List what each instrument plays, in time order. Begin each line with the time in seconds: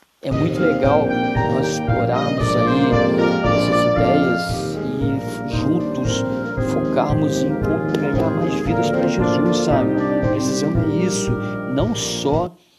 0.31 tuba D#2, trombone section G3 A#3, euphonium C4, trumpet section D#5, woodwind section D#5, concert bass drum, snare, crash
0.57 french horn section A#3 D#4 G4, woodwind section F5, trumpet section F5, snare
0.70 snare
0.83 tuba A#1, trumpet section G5, woodwind section G5, concert bass drum, snare
1.09 french horn section A#3 D#4 G4, trumpet section G5, woodwind section G5
1.23 snare
1.35 tuba D#2, euphonium A#3, woodwind section A#5, trumpet section A#5, concert bass drum, snare
1.49 snare
1.62 french horn section A#3 D#4 G4, woodwind section G5, trumpet section G5, snare
1.87 tuba A#1, woodwind section F5, trumpet section F5, concert bass drum
2.13 french horn section A#3 D#4 G4, woodwind section D#5, trumpet section D#5, snare
2.39 tuba A#1, trombone section G#3 A#3, woodwind section D5, trumpet section D5, concert bass drum, snare, crash
2.66 french horn section A#3 F4 G#4, woodwind section C5, trumpet section C5, snare
2.79 snare
2.92 tuba F2, euphonium G4, trumpet section D5, woodwind section D5, concert bass drum, snare
3.18 french horn section A#3 F4 G#4, trumpet section A#4, woodwind section A#4
3.32 snare
3.44 tuba A#1, euphonium F4, woodwind section D5, trumpet section D5, concert bass drum, snare
3.58 snare
3.71 french horn section A#3 F4 G#4, woodwind section D5, trumpet section D5, snare
3.96 tuba F2, euphonium D4, woodwind section F5, trumpet section F5, concert bass drum
4.23 french horn section A#3 F4 G#4, snare
4.47 tuba D#2, trombone section G3 A#3, euphonium G3, trumpet section G4, concert bass drum, crash
4.74 euphonium G#3, french horn section A#3 D#4 G4, trumpet section G#4, snare
5.00 tuba A#1, euphonium A#3, trumpet section A#4, woodwind section A#4, concert bass drum
5.27 french horn section A#3 D#4 G4, snare
5.52 tuba D#2, euphonium D#4, woodwind section C5, trumpet section D#5, concert bass drum
5.79 french horn section A#3 D#4 G4, euphonium D4, trumpet section D5, snare
6.05 tuba A#1, euphonium C4, woodwind section A#4, trumpet section C5, concert bass drum, snare
6.31 french horn section A#3 D#4 G4, snare
6.44 euphonium A#3, trumpet section A#4, snare
6.57 tuba D#2, trombone section F3 G#3, euphonium C4, woodwind section G#4, trumpet section C5, concert bass drum
6.83 french horn section G#3 C4 F4, snare
6.96 euphonium D4, trumpet section D5
7.09 tuba D#2, euphonium C4, woodwind section G4, trumpet section C5, concert bass drum
7.35 french horn section G#3 C4 F4, snare
7.49 euphonium A#3, trumpet section A#4
7.61 tuba D#2, euphonium G#3, woodwind section F4, trumpet section G#4, concert bass drum
7.88 french horn section G#3 C4 F4, snare
8.01 euphonium A#3, trumpet section A#4
8.14 tuba D#2, euphonium C4, woodwind section G#4, trumpet section C5, concert bass drum, snare
8.39 euphonium G#3, french horn section G#3 C4 F4, trumpet section G#4, snare
8.53 snare
8.66 tuba D2, french horn section F3 A#3 F4, trombone section F3 A#3, euphonium A#3, woodwind section A#4, trumpet section A#4, concert bass drum, crash
8.92 euphonium C4, trumpet section C5, snare
9.18 tuba D2, french horn section F3 A#3 F4, trombone section F3 A#3, euphonium D4, woodwind section F4, trumpet section D5, concert bass drum
9.45 snare
9.58 euphonium F4, trumpet section F5
9.70 tuba C2, trombone section G3 C4, french horn section G3 C4 D#4, euphonium D#4, woodwind section G4, trumpet section D#5, concert bass drum
9.97 euphonium D4, trumpet section D5, snare
10.22 tuba C2, trombone section G3 C4, french horn section G3 C4 D#4, euphonium C4, trumpet section C5, concert bass drum, snare
10.49 euphonium G3, french horn section D4, trumpet section G4, snare
10.62 snare
10.75 tuba A#1, trombone section G3 D#4, euphonium G3, french horn section G3 D#4, trumpet section G4, woodwind section A#4, concert bass drum
11.01 snare
11.27 tuba A#1, concert bass drum
11.79 tuba A#1, trombone section F3 D4, french horn section F3 A#3 D4, concert bass drum, snare
12.31 tuba A#1, concert bass drum, snare